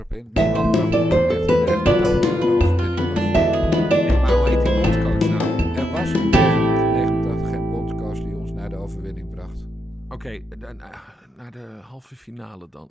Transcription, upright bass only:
0, 0, Header, 1, 2, 480
1, 0, Start_track
1, 0, Key_signature, 0, "minor"
1, 0, Tempo, 373599
1, 470, Time_signature, 4, 2, 24, 8
1, 15023, End_track
2, 0, Start_track
2, 0, Title_t, "Upright bass"
2, 0, Program_c, 0, 32
2, 465, Note_on_c, 0, 33, 98
2, 809, Note_off_c, 0, 33, 0
2, 824, Note_on_c, 0, 45, 85
2, 1397, Note_off_c, 0, 45, 0
2, 1425, Note_on_c, 0, 40, 88
2, 2339, Note_off_c, 0, 40, 0
2, 2384, Note_on_c, 0, 35, 105
2, 2728, Note_off_c, 0, 35, 0
2, 2746, Note_on_c, 0, 47, 82
2, 3316, Note_off_c, 0, 47, 0
2, 3344, Note_on_c, 0, 41, 93
2, 4256, Note_off_c, 0, 41, 0
2, 4305, Note_on_c, 0, 40, 106
2, 4646, Note_off_c, 0, 40, 0
2, 4663, Note_on_c, 0, 52, 78
2, 5232, Note_off_c, 0, 52, 0
2, 5256, Note_on_c, 0, 35, 96
2, 6169, Note_off_c, 0, 35, 0
2, 6221, Note_on_c, 0, 33, 106
2, 6562, Note_off_c, 0, 33, 0
2, 6578, Note_on_c, 0, 45, 79
2, 7148, Note_off_c, 0, 45, 0
2, 7181, Note_on_c, 0, 40, 96
2, 8091, Note_off_c, 0, 40, 0
2, 8137, Note_on_c, 0, 33, 104
2, 13856, Note_off_c, 0, 33, 0
2, 15023, End_track
0, 0, End_of_file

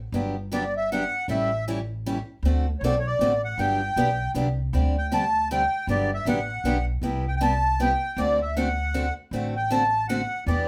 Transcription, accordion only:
0, 0, Header, 1, 2, 480
1, 0, Start_track
1, 0, Tempo, 383142
1, 162, Time_signature, 3, 2, 24, 8
1, 13379, End_track
2, 0, Start_track
2, 0, Title_t, "Accordion"
2, 0, Program_c, 0, 21
2, 666, Note_on_c, 0, 74, 80
2, 930, Note_off_c, 0, 74, 0
2, 962, Note_on_c, 0, 76, 81
2, 1125, Note_off_c, 0, 76, 0
2, 1150, Note_on_c, 0, 78, 95
2, 1587, Note_off_c, 0, 78, 0
2, 1633, Note_on_c, 0, 76, 80
2, 2069, Note_off_c, 0, 76, 0
2, 3500, Note_on_c, 0, 73, 49
2, 3540, Note_off_c, 0, 73, 0
2, 3558, Note_on_c, 0, 74, 75
2, 3737, Note_off_c, 0, 74, 0
2, 3744, Note_on_c, 0, 73, 64
2, 3839, Note_off_c, 0, 73, 0
2, 3842, Note_on_c, 0, 74, 81
2, 4281, Note_off_c, 0, 74, 0
2, 4313, Note_on_c, 0, 78, 85
2, 4496, Note_on_c, 0, 79, 93
2, 4502, Note_off_c, 0, 78, 0
2, 5405, Note_off_c, 0, 79, 0
2, 6241, Note_on_c, 0, 79, 86
2, 6408, Note_off_c, 0, 79, 0
2, 6434, Note_on_c, 0, 81, 96
2, 6871, Note_off_c, 0, 81, 0
2, 6909, Note_on_c, 0, 79, 92
2, 7348, Note_off_c, 0, 79, 0
2, 7395, Note_on_c, 0, 74, 87
2, 7657, Note_off_c, 0, 74, 0
2, 7691, Note_on_c, 0, 76, 83
2, 7853, Note_off_c, 0, 76, 0
2, 7874, Note_on_c, 0, 78, 79
2, 8585, Note_off_c, 0, 78, 0
2, 9121, Note_on_c, 0, 79, 83
2, 9206, Note_off_c, 0, 79, 0
2, 9225, Note_on_c, 0, 79, 67
2, 9291, Note_off_c, 0, 79, 0
2, 9295, Note_on_c, 0, 81, 95
2, 9782, Note_on_c, 0, 79, 88
2, 9786, Note_off_c, 0, 81, 0
2, 10255, Note_on_c, 0, 74, 87
2, 10268, Note_off_c, 0, 79, 0
2, 10524, Note_off_c, 0, 74, 0
2, 10549, Note_on_c, 0, 76, 72
2, 10718, Note_off_c, 0, 76, 0
2, 10732, Note_on_c, 0, 78, 79
2, 11450, Note_off_c, 0, 78, 0
2, 11982, Note_on_c, 0, 79, 79
2, 12153, Note_off_c, 0, 79, 0
2, 12169, Note_on_c, 0, 81, 99
2, 12611, Note_off_c, 0, 81, 0
2, 12630, Note_on_c, 0, 78, 83
2, 13081, Note_off_c, 0, 78, 0
2, 13121, Note_on_c, 0, 74, 87
2, 13379, Note_off_c, 0, 74, 0
2, 13379, End_track
0, 0, End_of_file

